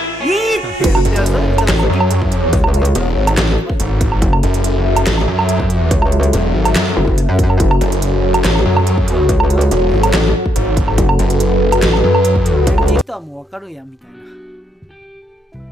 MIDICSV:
0, 0, Header, 1, 7, 480
1, 0, Start_track
1, 0, Key_signature, 3, "minor"
1, 0, Tempo, 422535
1, 953, Time_signature, 4, 2, 24, 8
1, 14782, End_track
2, 0, Start_track
2, 0, Title_t, "Supersaw synth"
2, 0, Program_c, 0, 81
2, 951, Note_on_c, 0, 66, 75
2, 952, Note_on_c, 0, 54, 82
2, 952, Note_on_c, 0, 69, 78
2, 952, Note_on_c, 0, 73, 91
2, 4779, Note_off_c, 0, 73, 0
2, 4791, Note_on_c, 0, 76, 91
2, 8618, Note_off_c, 0, 76, 0
2, 8631, Note_on_c, 0, 73, 92
2, 12459, Note_off_c, 0, 73, 0
2, 12474, Note_on_c, 0, 71, 92
2, 14782, Note_off_c, 0, 54, 0
2, 14782, Note_off_c, 0, 66, 0
2, 14782, Note_off_c, 0, 69, 0
2, 14782, Note_off_c, 0, 71, 0
2, 14782, End_track
3, 0, Start_track
3, 0, Title_t, "Clean electric guitar"
3, 0, Program_c, 1, 27
3, 233, Note_on_c, 1, 61, 93
3, 861, Note_off_c, 1, 61, 0
3, 14782, End_track
4, 0, Start_track
4, 0, Title_t, "Wobble bass"
4, 0, Program_c, 2, 39
4, 954, Note_on_c, 2, 30, 93
4, 1175, Note_off_c, 2, 30, 0
4, 1913, Note_on_c, 2, 33, 100
4, 2135, Note_off_c, 2, 33, 0
4, 2873, Note_on_c, 2, 37, 94
4, 3335, Note_off_c, 2, 37, 0
4, 3832, Note_on_c, 2, 33, 99
4, 4054, Note_off_c, 2, 33, 0
4, 4794, Note_on_c, 2, 30, 96
4, 5015, Note_off_c, 2, 30, 0
4, 5754, Note_on_c, 2, 33, 105
4, 5975, Note_off_c, 2, 33, 0
4, 6714, Note_on_c, 2, 37, 96
4, 7175, Note_off_c, 2, 37, 0
4, 7913, Note_on_c, 2, 30, 101
4, 8018, Note_off_c, 2, 30, 0
4, 8037, Note_on_c, 2, 30, 97
4, 8258, Note_off_c, 2, 30, 0
4, 8278, Note_on_c, 2, 42, 103
4, 8615, Note_off_c, 2, 42, 0
4, 8633, Note_on_c, 2, 30, 94
4, 8855, Note_off_c, 2, 30, 0
4, 9594, Note_on_c, 2, 33, 102
4, 9815, Note_off_c, 2, 33, 0
4, 10553, Note_on_c, 2, 37, 94
4, 11015, Note_off_c, 2, 37, 0
4, 11513, Note_on_c, 2, 33, 95
4, 11735, Note_off_c, 2, 33, 0
4, 12474, Note_on_c, 2, 30, 92
4, 12695, Note_off_c, 2, 30, 0
4, 13434, Note_on_c, 2, 33, 98
4, 13655, Note_off_c, 2, 33, 0
4, 14393, Note_on_c, 2, 37, 95
4, 14782, Note_off_c, 2, 37, 0
4, 14782, End_track
5, 0, Start_track
5, 0, Title_t, "Detuned saw bass"
5, 0, Program_c, 3, 39
5, 1194, Note_on_c, 3, 30, 96
5, 1895, Note_off_c, 3, 30, 0
5, 2153, Note_on_c, 3, 42, 97
5, 2653, Note_off_c, 3, 42, 0
5, 2653, Note_on_c, 3, 41, 97
5, 2855, Note_off_c, 3, 41, 0
5, 3353, Note_on_c, 3, 28, 98
5, 3575, Note_off_c, 3, 28, 0
5, 3593, Note_on_c, 3, 32, 93
5, 3815, Note_off_c, 3, 32, 0
5, 4313, Note_on_c, 3, 32, 95
5, 4775, Note_off_c, 3, 32, 0
5, 5034, Note_on_c, 3, 30, 97
5, 5735, Note_off_c, 3, 30, 0
5, 5994, Note_on_c, 3, 42, 98
5, 6494, Note_off_c, 3, 42, 0
5, 6494, Note_on_c, 3, 41, 98
5, 6695, Note_off_c, 3, 41, 0
5, 7194, Note_on_c, 3, 28, 100
5, 7415, Note_off_c, 3, 28, 0
5, 7434, Note_on_c, 3, 32, 91
5, 7655, Note_off_c, 3, 32, 0
5, 7674, Note_on_c, 3, 42, 98
5, 7895, Note_off_c, 3, 42, 0
5, 8873, Note_on_c, 3, 30, 93
5, 9575, Note_off_c, 3, 30, 0
5, 9833, Note_on_c, 3, 42, 94
5, 10535, Note_off_c, 3, 42, 0
5, 11033, Note_on_c, 3, 28, 96
5, 11255, Note_off_c, 3, 28, 0
5, 11274, Note_on_c, 3, 32, 89
5, 11496, Note_off_c, 3, 32, 0
5, 11994, Note_on_c, 3, 32, 101
5, 12455, Note_off_c, 3, 32, 0
5, 12714, Note_on_c, 3, 30, 92
5, 13415, Note_off_c, 3, 30, 0
5, 13674, Note_on_c, 3, 42, 100
5, 14375, Note_off_c, 3, 42, 0
5, 14782, End_track
6, 0, Start_track
6, 0, Title_t, "Riser"
6, 0, Program_c, 4, 103
6, 0, Note_on_c, 4, 60, 79
6, 953, Note_off_c, 4, 60, 0
6, 14782, End_track
7, 0, Start_track
7, 0, Title_t, "Drums"
7, 953, Note_on_c, 9, 42, 77
7, 953, Note_on_c, 9, 49, 96
7, 954, Note_on_c, 9, 36, 116
7, 1067, Note_off_c, 9, 36, 0
7, 1067, Note_off_c, 9, 42, 0
7, 1067, Note_off_c, 9, 49, 0
7, 1078, Note_on_c, 9, 77, 78
7, 1192, Note_off_c, 9, 77, 0
7, 1193, Note_on_c, 9, 42, 54
7, 1307, Note_off_c, 9, 42, 0
7, 1318, Note_on_c, 9, 42, 61
7, 1431, Note_off_c, 9, 42, 0
7, 1433, Note_on_c, 9, 42, 85
7, 1546, Note_off_c, 9, 42, 0
7, 1798, Note_on_c, 9, 42, 55
7, 1798, Note_on_c, 9, 77, 79
7, 1911, Note_off_c, 9, 42, 0
7, 1911, Note_off_c, 9, 77, 0
7, 1913, Note_on_c, 9, 38, 115
7, 1913, Note_on_c, 9, 39, 93
7, 1913, Note_on_c, 9, 42, 89
7, 2026, Note_off_c, 9, 38, 0
7, 2026, Note_off_c, 9, 39, 0
7, 2026, Note_off_c, 9, 42, 0
7, 2037, Note_on_c, 9, 77, 49
7, 2151, Note_off_c, 9, 77, 0
7, 2277, Note_on_c, 9, 77, 83
7, 2391, Note_off_c, 9, 77, 0
7, 2392, Note_on_c, 9, 42, 87
7, 2506, Note_off_c, 9, 42, 0
7, 2518, Note_on_c, 9, 36, 66
7, 2632, Note_off_c, 9, 36, 0
7, 2633, Note_on_c, 9, 42, 54
7, 2746, Note_off_c, 9, 42, 0
7, 2872, Note_on_c, 9, 42, 79
7, 2873, Note_on_c, 9, 36, 123
7, 2986, Note_off_c, 9, 42, 0
7, 2987, Note_off_c, 9, 36, 0
7, 2997, Note_on_c, 9, 77, 80
7, 3110, Note_off_c, 9, 77, 0
7, 3113, Note_on_c, 9, 42, 53
7, 3226, Note_off_c, 9, 42, 0
7, 3237, Note_on_c, 9, 42, 60
7, 3351, Note_off_c, 9, 42, 0
7, 3353, Note_on_c, 9, 42, 79
7, 3467, Note_off_c, 9, 42, 0
7, 3718, Note_on_c, 9, 42, 53
7, 3718, Note_on_c, 9, 77, 77
7, 3832, Note_off_c, 9, 42, 0
7, 3832, Note_off_c, 9, 77, 0
7, 3833, Note_on_c, 9, 38, 123
7, 3833, Note_on_c, 9, 39, 92
7, 3833, Note_on_c, 9, 42, 84
7, 3947, Note_off_c, 9, 38, 0
7, 3947, Note_off_c, 9, 39, 0
7, 3947, Note_off_c, 9, 42, 0
7, 4198, Note_on_c, 9, 36, 67
7, 4311, Note_off_c, 9, 36, 0
7, 4314, Note_on_c, 9, 42, 84
7, 4427, Note_off_c, 9, 42, 0
7, 4553, Note_on_c, 9, 36, 108
7, 4554, Note_on_c, 9, 42, 57
7, 4667, Note_off_c, 9, 36, 0
7, 4667, Note_off_c, 9, 42, 0
7, 4679, Note_on_c, 9, 77, 51
7, 4792, Note_off_c, 9, 77, 0
7, 4793, Note_on_c, 9, 36, 127
7, 4794, Note_on_c, 9, 42, 74
7, 4907, Note_off_c, 9, 36, 0
7, 4908, Note_off_c, 9, 42, 0
7, 4919, Note_on_c, 9, 77, 83
7, 5032, Note_off_c, 9, 77, 0
7, 5034, Note_on_c, 9, 42, 51
7, 5148, Note_off_c, 9, 42, 0
7, 5159, Note_on_c, 9, 42, 55
7, 5273, Note_off_c, 9, 42, 0
7, 5274, Note_on_c, 9, 42, 80
7, 5388, Note_off_c, 9, 42, 0
7, 5640, Note_on_c, 9, 42, 54
7, 5640, Note_on_c, 9, 77, 76
7, 5753, Note_off_c, 9, 42, 0
7, 5753, Note_off_c, 9, 77, 0
7, 5755, Note_on_c, 9, 38, 127
7, 5755, Note_on_c, 9, 39, 90
7, 5755, Note_on_c, 9, 42, 79
7, 5869, Note_off_c, 9, 38, 0
7, 5869, Note_off_c, 9, 39, 0
7, 5869, Note_off_c, 9, 42, 0
7, 5880, Note_on_c, 9, 77, 51
7, 5994, Note_off_c, 9, 77, 0
7, 6120, Note_on_c, 9, 77, 81
7, 6233, Note_off_c, 9, 77, 0
7, 6234, Note_on_c, 9, 42, 81
7, 6348, Note_off_c, 9, 42, 0
7, 6358, Note_on_c, 9, 36, 66
7, 6472, Note_off_c, 9, 36, 0
7, 6475, Note_on_c, 9, 42, 51
7, 6589, Note_off_c, 9, 42, 0
7, 6714, Note_on_c, 9, 36, 127
7, 6714, Note_on_c, 9, 42, 74
7, 6827, Note_off_c, 9, 36, 0
7, 6828, Note_off_c, 9, 42, 0
7, 6838, Note_on_c, 9, 77, 85
7, 6952, Note_off_c, 9, 77, 0
7, 6954, Note_on_c, 9, 42, 51
7, 7068, Note_off_c, 9, 42, 0
7, 7078, Note_on_c, 9, 42, 55
7, 7192, Note_off_c, 9, 42, 0
7, 7193, Note_on_c, 9, 42, 80
7, 7307, Note_off_c, 9, 42, 0
7, 7559, Note_on_c, 9, 42, 53
7, 7559, Note_on_c, 9, 77, 81
7, 7672, Note_off_c, 9, 42, 0
7, 7672, Note_off_c, 9, 77, 0
7, 7674, Note_on_c, 9, 38, 127
7, 7674, Note_on_c, 9, 39, 92
7, 7674, Note_on_c, 9, 42, 78
7, 7787, Note_off_c, 9, 38, 0
7, 7787, Note_off_c, 9, 39, 0
7, 7787, Note_off_c, 9, 42, 0
7, 8038, Note_on_c, 9, 36, 63
7, 8151, Note_off_c, 9, 36, 0
7, 8154, Note_on_c, 9, 42, 77
7, 8268, Note_off_c, 9, 42, 0
7, 8393, Note_on_c, 9, 36, 105
7, 8394, Note_on_c, 9, 42, 52
7, 8507, Note_off_c, 9, 36, 0
7, 8507, Note_off_c, 9, 42, 0
7, 8518, Note_on_c, 9, 77, 53
7, 8632, Note_off_c, 9, 77, 0
7, 8633, Note_on_c, 9, 36, 122
7, 8634, Note_on_c, 9, 42, 73
7, 8746, Note_off_c, 9, 36, 0
7, 8747, Note_off_c, 9, 42, 0
7, 8758, Note_on_c, 9, 77, 88
7, 8872, Note_off_c, 9, 77, 0
7, 8874, Note_on_c, 9, 42, 49
7, 8988, Note_off_c, 9, 42, 0
7, 8999, Note_on_c, 9, 42, 53
7, 9112, Note_off_c, 9, 42, 0
7, 9113, Note_on_c, 9, 42, 81
7, 9227, Note_off_c, 9, 42, 0
7, 9477, Note_on_c, 9, 42, 52
7, 9477, Note_on_c, 9, 77, 83
7, 9591, Note_off_c, 9, 42, 0
7, 9591, Note_off_c, 9, 77, 0
7, 9593, Note_on_c, 9, 38, 121
7, 9593, Note_on_c, 9, 39, 86
7, 9593, Note_on_c, 9, 42, 75
7, 9707, Note_off_c, 9, 38, 0
7, 9707, Note_off_c, 9, 39, 0
7, 9707, Note_off_c, 9, 42, 0
7, 9717, Note_on_c, 9, 77, 54
7, 9831, Note_off_c, 9, 77, 0
7, 9958, Note_on_c, 9, 77, 85
7, 10071, Note_off_c, 9, 77, 0
7, 10074, Note_on_c, 9, 42, 78
7, 10187, Note_off_c, 9, 42, 0
7, 10198, Note_on_c, 9, 36, 62
7, 10311, Note_off_c, 9, 36, 0
7, 10314, Note_on_c, 9, 42, 52
7, 10427, Note_off_c, 9, 42, 0
7, 10553, Note_on_c, 9, 36, 114
7, 10554, Note_on_c, 9, 42, 76
7, 10667, Note_off_c, 9, 36, 0
7, 10668, Note_off_c, 9, 42, 0
7, 10679, Note_on_c, 9, 77, 91
7, 10792, Note_off_c, 9, 77, 0
7, 10794, Note_on_c, 9, 42, 50
7, 10908, Note_off_c, 9, 42, 0
7, 10919, Note_on_c, 9, 42, 57
7, 11032, Note_off_c, 9, 42, 0
7, 11034, Note_on_c, 9, 42, 81
7, 11148, Note_off_c, 9, 42, 0
7, 11398, Note_on_c, 9, 42, 55
7, 11398, Note_on_c, 9, 77, 88
7, 11512, Note_off_c, 9, 42, 0
7, 11512, Note_off_c, 9, 77, 0
7, 11513, Note_on_c, 9, 38, 117
7, 11513, Note_on_c, 9, 39, 92
7, 11513, Note_on_c, 9, 42, 78
7, 11627, Note_off_c, 9, 38, 0
7, 11627, Note_off_c, 9, 39, 0
7, 11627, Note_off_c, 9, 42, 0
7, 11878, Note_on_c, 9, 36, 59
7, 11992, Note_off_c, 9, 36, 0
7, 11994, Note_on_c, 9, 42, 84
7, 12108, Note_off_c, 9, 42, 0
7, 12234, Note_on_c, 9, 36, 100
7, 12234, Note_on_c, 9, 42, 54
7, 12347, Note_off_c, 9, 36, 0
7, 12348, Note_off_c, 9, 42, 0
7, 12359, Note_on_c, 9, 77, 54
7, 12473, Note_off_c, 9, 77, 0
7, 12474, Note_on_c, 9, 36, 117
7, 12474, Note_on_c, 9, 42, 84
7, 12587, Note_off_c, 9, 36, 0
7, 12588, Note_off_c, 9, 42, 0
7, 12599, Note_on_c, 9, 77, 86
7, 12712, Note_off_c, 9, 77, 0
7, 12713, Note_on_c, 9, 42, 54
7, 12827, Note_off_c, 9, 42, 0
7, 12838, Note_on_c, 9, 42, 61
7, 12952, Note_off_c, 9, 42, 0
7, 12953, Note_on_c, 9, 42, 84
7, 13067, Note_off_c, 9, 42, 0
7, 13318, Note_on_c, 9, 42, 57
7, 13318, Note_on_c, 9, 77, 82
7, 13431, Note_off_c, 9, 42, 0
7, 13431, Note_off_c, 9, 77, 0
7, 13432, Note_on_c, 9, 38, 118
7, 13432, Note_on_c, 9, 39, 88
7, 13432, Note_on_c, 9, 42, 84
7, 13546, Note_off_c, 9, 38, 0
7, 13546, Note_off_c, 9, 39, 0
7, 13546, Note_off_c, 9, 42, 0
7, 13557, Note_on_c, 9, 77, 56
7, 13671, Note_off_c, 9, 77, 0
7, 13797, Note_on_c, 9, 77, 85
7, 13911, Note_off_c, 9, 77, 0
7, 13912, Note_on_c, 9, 42, 81
7, 14025, Note_off_c, 9, 42, 0
7, 14038, Note_on_c, 9, 36, 58
7, 14152, Note_off_c, 9, 36, 0
7, 14152, Note_on_c, 9, 42, 53
7, 14266, Note_off_c, 9, 42, 0
7, 14392, Note_on_c, 9, 42, 80
7, 14393, Note_on_c, 9, 36, 119
7, 14506, Note_off_c, 9, 42, 0
7, 14507, Note_off_c, 9, 36, 0
7, 14517, Note_on_c, 9, 77, 81
7, 14631, Note_off_c, 9, 77, 0
7, 14633, Note_on_c, 9, 42, 57
7, 14747, Note_off_c, 9, 42, 0
7, 14782, End_track
0, 0, End_of_file